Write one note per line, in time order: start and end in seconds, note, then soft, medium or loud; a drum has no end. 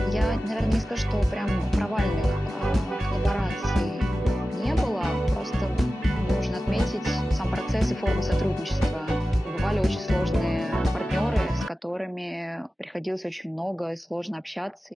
0.00 0.36 G1 medium
0.00 10.30 D3 medium
0.00 1.94 G3 medium
0.00 4.22 G3 medium
0.00 10.30 B3 medium
0.00 1.94 D4 medium
0.00 1.94 F#4 medium
0.00 1.95 F#4 medium
0.00 1.95 B4 medium
0.07 0.19 D4 soft
0.07 0.21 F#4 medium
0.07 0.20 B4 medium
0.07 closed hi-hat medium
0.21 0.36 D4 loud
0.21 0.34 F#4 loud
0.21 0.32 B4 loud
0.21 kick loud
0.21 closed hi-hat medium
0.21 tambourine medium
0.21 muted conga medium
0.33 muted clean electric guitar stroke medium
0.33 closed hi-hat soft
0.46 muted clean electric guitar stroke medium
0.46 closed hi-hat medium
0.46 tambourine medium
0.46 muted conga soft
0.58 0.80 G1 loud
0.58 0.69 D4 medium
0.58 0.69 F#4 medium
0.58 0.70 C#5 medium
0.58 closed hi-hat soft
0.58 tambourine soft
0.70 muted clean electric guitar stroke soft
0.70 kick loud
0.70 snare loud
0.70 tambourine loud
0.70 high conga medium
0.74 clap loud
0.83 muted clean electric guitar stroke soft
0.95 1.28 G1 medium
0.95 1.09 D4 medium
0.95 1.08 F#4 medium
0.95 1.08 C#5 loud
0.95 closed hi-hat medium
0.95 tambourine soft
1.08 1.20 D4 medium
1.08 1.21 F#4 medium
1.08 1.21 B4 medium
1.08 closed hi-hat soft
1.08 tambourine soft
1.21 muted clean electric guitar stroke medium
1.21 kick loud
1.21 closed hi-hat medium
1.21 tambourine medium
1.34 1.46 D4 medium
1.34 1.47 F#4 medium
1.34 1.46 C#5 medium
1.47 1.68 B1 medium
1.47 1.63 D4 medium
1.47 1.61 F#4 medium
1.47 1.60 C#5 medium
1.47 closed hi-hat medium
1.47 tambourine medium
1.47 muted conga medium
1.60 muted clean electric guitar stroke soft
1.60 snare soft
1.60 closed hi-hat medium
1.60 tambourine soft
1.73 1.83 G2 loud
1.73 muted clean electric guitar stroke soft
1.73 kick loud
1.73 snare loud
1.73 clap medium
1.73 tambourine loud
1.73 high conga medium
1.86 muted clean electric guitar stroke medium
1.97 2.09 B1 medium
1.97 3.71 G3 medium
1.97 2.10 D4 loud
1.97 3.72 D4 medium
1.97 4.24 F#4 medium
1.97 2.10 F#4 loud
1.97 3.73 F#4 medium
1.97 2.09 B4 medium
1.97 3.73 B4 medium
1.97 kick loud
1.97 open hi-hat medium
1.97 tambourine soft
1.97 high conga medium
2.10 2.21 F#1 loud
2.10 2.22 D4 medium
2.10 2.23 F#4 medium
2.10 2.22 B4 medium
2.10 closed hi-hat soft
2.23 2.44 G1 loud
2.23 2.38 D4 loud
2.23 2.37 F#4 loud
2.23 2.35 B4 loud
2.23 kick loud
2.23 closed hi-hat medium
2.23 tambourine medium
2.23 muted conga medium
2.37 muted clean electric guitar stroke medium
2.48 muted clean electric guitar stroke soft
2.48 closed hi-hat medium
2.48 tambourine medium
2.48 muted conga soft
2.61 2.82 G1 medium
2.61 2.70 B3 medium
2.61 2.73 D4 medium
2.61 2.73 F#4 medium
2.61 2.70 G4 medium
2.61 2.70 B4 medium
2.61 2.73 C#5 medium
2.61 closed hi-hat medium
2.61 tambourine soft
2.74 muted clean electric guitar stroke soft
2.74 kick loud
2.74 snare loud
2.74 clap loud
2.74 tambourine loud
2.74 high conga medium
2.86 2.96 B3 medium
2.86 2.96 G4 medium
2.86 2.96 B4 medium
2.86 muted clean electric guitar stroke soft
2.98 3.20 G1 medium
2.98 3.13 D4 medium
2.98 3.12 F#4 loud
2.98 3.12 C#5 loud
2.98 closed hi-hat medium
2.98 tambourine medium
3.12 3.22 D4 medium
3.12 3.23 F#4 medium
3.12 3.24 B4 medium
3.12 closed hi-hat soft
3.12 tambourine soft
3.23 3.33 B3 loud
3.23 3.33 G4 medium
3.23 3.33 B4 loud
3.23 muted clean electric guitar stroke soft
3.23 kick loud
3.23 closed hi-hat medium
3.23 tambourine medium
3.23 low conga medium
3.37 3.48 A1 medium
3.37 3.48 D4 medium
3.37 3.49 F#4 medium
3.37 3.49 C#5 medium
3.50 3.65 D4 medium
3.50 3.63 F#4 medium
3.50 3.62 C#5 loud
3.50 closed hi-hat medium
3.50 tambourine medium
3.50 muted conga medium
3.62 3.74 G1 medium
3.62 3.79 B3 loud
3.62 3.79 G4 loud
3.62 3.79 B4 loud
3.62 muted clean electric guitar stroke medium
3.62 closed hi-hat medium
3.73 3.86 G2 loud
3.73 4.26 G3 medium
3.73 4.26 D4 medium
3.73 4.24 F#4 medium
3.73 4.26 B4 medium
3.73 muted clean electric guitar stroke soft
3.73 kick loud
3.73 snare loud
3.73 clap medium
3.73 tambourine loud
3.73 high conga medium
3.87 muted clean electric guitar stroke soft
3.87 closed hi-hat soft
3.99 4.15 B1 medium
3.99 4.13 D4 medium
3.99 4.12 F#4 medium
3.99 4.11 B4 loud
3.99 kick loud
3.99 open hi-hat medium
3.99 tambourine medium
3.99 high conga loud
4.13 4.25 A1 medium
4.13 4.24 D4 medium
4.13 4.25 F#4 medium
4.13 4.25 B4 medium
4.13 closed hi-hat medium
4.25 4.47 B1 loud
4.25 8.03 A3 medium
4.25 6.24 B3 medium
4.25 4.41 D4 loud
4.25 6.25 F#4 medium
4.25 10.31 F#4 medium
4.25 4.38 A4 loud
4.25 6.25 A4 medium
4.25 4.36 B4 loud
4.25 6.26 D5 medium
4.25 kick loud
4.25 closed hi-hat medium
4.25 tambourine medium
4.25 muted conga medium
4.38 muted clean electric guitar stroke soft
4.49 muted clean electric guitar stroke soft
4.49 closed hi-hat medium
4.49 tambourine medium
4.49 muted conga soft
4.62 4.85 B1 loud
4.62 4.75 D4 medium
4.62 4.75 A4 medium
4.62 4.75 C#5 medium
4.62 closed hi-hat soft
4.62 tambourine soft
4.76 4.88 D4 medium
4.76 4.88 B4 loud
4.76 4.88 F#5 loud
4.76 muted clean electric guitar stroke soft
4.76 kick loud
4.76 snare loud
4.76 clap medium
4.76 tambourine loud
4.76 high conga medium
4.89 muted clean electric guitar stroke soft
5.00 5.33 D2 medium
5.00 5.14 D4 medium
5.00 5.25 D4 loud
5.00 5.13 A4 medium
5.00 5.25 B4 loud
5.00 5.13 C#5 loud
5.00 5.25 F#5 loud
5.00 closed hi-hat medium
5.00 tambourine medium
5.00 muted conga soft
5.14 5.26 D4 medium
5.14 5.27 A4 medium
5.14 5.26 B4 medium
5.14 closed hi-hat medium
5.28 kick loud
5.28 closed hi-hat medium
5.28 tambourine medium
5.40 5.51 D4 medium
5.40 5.52 A4 medium
5.40 5.52 C#5 medium
5.40 closed hi-hat soft
5.40 tambourine soft
5.52 5.74 B1 medium
5.52 5.68 D4 medium
5.52 5.66 A4 medium
5.52 5.65 C#5 medium
5.52 closed hi-hat medium
5.52 tambourine medium
5.52 muted conga medium
5.65 muted clean electric guitar stroke medium
5.65 closed hi-hat medium
5.77 5.89 B2 loud
5.77 muted clean electric guitar stroke soft
5.77 kick loud
5.77 snare loud
5.77 clap loud
5.77 tambourine loud
5.77 high conga medium
5.91 muted clean electric guitar stroke soft
6.02 6.14 D2 medium
6.02 6.16 D4 medium
6.02 6.16 A4 medium
6.02 6.15 B4 loud
6.02 kick loud
6.02 open hi-hat medium
6.02 tambourine medium
6.02 high conga medium
6.16 6.27 A1 medium
6.16 6.27 D4 medium
6.16 6.28 A4 medium
6.16 6.28 B4 medium
6.16 closed hi-hat medium
6.28 6.50 B1 loud
6.28 8.02 B3 medium
6.28 6.44 D4 medium
6.28 8.03 F#4 medium
6.28 6.41 A4 loud
6.28 8.03 A4 medium
6.28 6.40 B4 loud
6.28 8.04 D5 loud
6.28 kick loud
6.28 closed hi-hat medium
6.28 tambourine medium
6.28 muted conga medium
6.41 muted clean electric guitar stroke soft
6.54 muted clean electric guitar stroke soft
6.54 closed hi-hat medium
6.54 tambourine medium
6.54 muted conga soft
6.67 6.87 B1 loud
6.67 6.78 D4 medium
6.67 6.79 A4 medium
6.67 6.79 C#5 medium
6.67 closed hi-hat soft
6.79 6.90 D4 loud
6.79 6.90 B4 loud
6.79 6.90 F#5 loud
6.79 muted clean electric guitar stroke soft
6.79 kick loud
6.79 snare loud
6.79 clap medium
6.79 tambourine loud
6.79 high conga medium
6.93 muted clean electric guitar stroke soft
6.93 closed hi-hat soft
7.04 7.26 D2 medium
7.04 7.19 D4 loud
7.04 7.27 D4 loud
7.04 7.18 A4 loud
7.04 7.26 B4 medium
7.04 7.18 C#5 loud
7.04 7.26 F#5 loud
7.04 closed hi-hat medium
7.04 tambourine medium
7.04 muted conga soft
7.18 7.30 D4 medium
7.18 7.30 A4 medium
7.18 7.30 B4 medium
7.18 closed hi-hat soft
7.18 tambourine soft
7.31 muted clean electric guitar stroke soft
7.31 kick loud
7.31 closed hi-hat medium
7.31 tambourine medium
7.31 low conga medium
7.44 7.54 B1 medium
7.44 7.55 D4 medium
7.44 7.56 A4 medium
7.44 7.55 C#5 medium
7.44 closed hi-hat soft
7.44 tambourine soft
7.55 7.71 D4 loud
7.55 7.69 A4 medium
7.55 7.68 C#5 medium
7.55 closed hi-hat medium
7.55 tambourine medium
7.55 muted conga medium
7.68 7.79 B1 medium
7.68 muted clean electric guitar stroke soft
7.68 snare soft
7.68 closed hi-hat medium
7.68 tambourine soft
7.81 7.92 B2 loud
7.81 kick loud
7.81 snare loud
7.81 clap medium
7.81 tambourine loud
7.81 high conga medium
7.93 muted clean electric guitar stroke medium
7.93 closed hi-hat soft
8.05 8.20 G1 medium
8.05 10.05 G3 medium
8.05 10.33 G3 medium
8.05 8.21 D4 medium
8.05 9.80 D4 medium
8.05 8.19 F#4 medium
8.05 9.81 F#4 medium
8.05 8.13 A4 medium
8.05 8.17 B4 loud
8.05 kick loud
8.05 open hi-hat medium
8.05 tambourine medium
8.05 high conga medium
8.15 9.85 B4 medium
8.15 muted clean electric guitar stroke soft
8.15 closed hi-hat medium
8.20 8.30 F#1 medium
8.31 8.52 G1 loud
8.31 8.46 D4 loud
8.31 8.44 F#4 loud
8.31 8.43 B4 loud
8.31 kick loud
8.31 closed hi-hat medium
8.31 tambourine medium
8.31 muted conga medium
8.44 muted clean electric guitar stroke medium
8.44 closed hi-hat soft
8.57 muted clean electric guitar stroke soft
8.57 closed hi-hat medium
8.57 tambourine medium
8.57 muted conga soft
8.69 8.90 G1 loud
8.69 8.80 D4 medium
8.69 8.81 F#4 medium
8.69 8.81 C#5 medium
8.69 closed hi-hat soft
8.69 tambourine soft
8.81 8.93 D4 loud
8.81 8.93 B4 loud
8.81 8.93 F#5 loud
8.81 muted clean electric guitar stroke soft
8.81 kick loud
8.81 snare loud
8.81 clap medium
8.81 tambourine loud
8.81 high conga medium
8.94 muted clean electric guitar stroke medium
9.07 9.38 A1 medium
9.07 9.20 D4 medium
9.07 9.30 D4 loud
9.07 9.19 F#4 medium
9.07 9.29 B4 loud
9.07 9.19 C#5 medium
9.07 9.30 F#5 loud
9.07 closed hi-hat medium
9.07 tambourine soft
9.07 muted conga soft
9.19 9.31 D4 medium
9.19 9.32 F#4 medium
9.19 9.32 B4 medium
9.19 closed hi-hat soft
9.19 tambourine soft
9.33 muted clean electric guitar stroke soft
9.33 kick loud
9.33 closed hi-hat medium
9.33 tambourine medium
9.45 9.56 D4 medium
9.45 9.57 F#4 medium
9.45 9.57 C#5 medium
9.45 closed hi-hat soft
9.57 9.79 G1 loud
9.57 9.73 D4 medium
9.57 9.71 F#4 medium
9.57 9.71 C#5 medium
9.57 closed hi-hat medium
9.57 tambourine medium
9.57 muted conga medium
9.70 muted clean electric guitar stroke soft
9.70 closed hi-hat medium
9.70 tambourine soft
9.83 9.94 G2 loud
9.83 9.96 G4 medium
9.83 9.96 E5 medium
9.83 muted clean electric guitar stroke medium
9.83 kick loud
9.83 snare loud
9.83 clap medium
9.83 tambourine loud
9.83 high conga medium
9.96 10.08 F#4 medium
9.96 10.08 D5 medium
9.96 muted clean electric guitar stroke soft
10.08 10.20 D2 medium
10.08 10.22 D4 medium
10.08 10.21 E4 medium
10.08 10.22 F#4 medium
10.08 10.20 B4 medium
10.08 10.21 C#5 medium
10.08 kick loud
10.08 open hi-hat medium
10.08 tambourine medium
10.08 high conga medium
10.20 10.32 A1 loud
10.20 10.32 D4 medium
10.20 10.33 D4 medium
10.20 10.34 F#4 medium
10.20 10.45 B4 medium
10.20 10.33 B4 medium
10.20 closed hi-hat medium
10.32 10.55 B1 loud
10.32 11.68 B2 medium
10.32 11.68 D3 medium
10.32 11.68 A3 medium
10.32 11.68 D4 medium
10.32 10.49 D4 loud
10.32 11.68 E4 medium
10.32 10.47 E4 loud
10.32 10.46 A4 loud
10.32 10.41 C5 medium
10.32 11.68 C#5 medium
10.32 kick loud
10.32 closed hi-hat medium
10.32 tambourine medium
10.32 muted conga medium
10.41 11.68 C#5 medium
10.47 muted clean electric guitar stroke soft
10.47 closed hi-hat soft
10.59 muted clean electric guitar stroke soft
10.59 closed hi-hat medium
10.59 tambourine medium
10.59 muted conga soft
10.72 10.93 B1 loud
10.72 10.83 D4 medium
10.72 10.81 E4 medium
10.72 10.84 E4 medium
10.72 10.81 F#4 medium
10.72 10.81 A4 loud
10.72 10.84 B4 medium
10.72 closed hi-hat medium
10.84 10.96 D4 medium
10.84 10.96 C#5 loud
10.84 10.96 F#5 loud
10.84 muted clean electric guitar stroke soft
10.84 kick loud
10.84 snare loud
10.84 clap medium
10.84 tambourine loud
10.84 high conga medium
10.97 11.06 E4 medium
10.97 11.06 F#4 medium
10.97 11.06 A4 medium
10.97 muted clean electric guitar stroke soft
10.97 closed hi-hat soft
11.09 11.31 D2 medium
11.09 11.22 D4 medium
11.09 11.32 D4 loud
11.09 11.21 E4 loud
11.09 11.20 B4 loud
11.09 11.33 C#5 medium
11.09 11.32 F#5 loud
11.09 closed hi-hat medium
11.09 tambourine medium
11.09 muted conga soft
11.21 11.33 D4 medium
11.21 11.34 E4 medium
11.21 11.34 A4 medium
11.21 closed hi-hat soft
11.34 11.44 E4 medium
11.34 11.45 F#4 medium
11.34 11.45 A4 loud
11.34 muted clean electric guitar stroke soft
11.34 kick loud
11.34 closed hi-hat medium
11.34 tambourine medium
11.34 low conga medium
11.47 11.59 B1 medium
11.47 11.58 D4 medium
11.47 11.59 E4 medium
11.47 11.60 B4 medium
11.47 closed hi-hat soft
11.47 tambourine soft
11.59 11.68 D4 medium
11.59 11.68 E4 medium
11.59 11.68 B4 medium
11.59 closed hi-hat medium
11.59 tambourine medium
11.59 muted conga medium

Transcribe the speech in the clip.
Я, наверное, не скажу, что прям провальных э, коллабораций не было. Просто ну, нужно отметить сам процесс и форму сотрудничества. И бывали очень сложные партнеры, с которыми приходилось очень много и сложно общаться.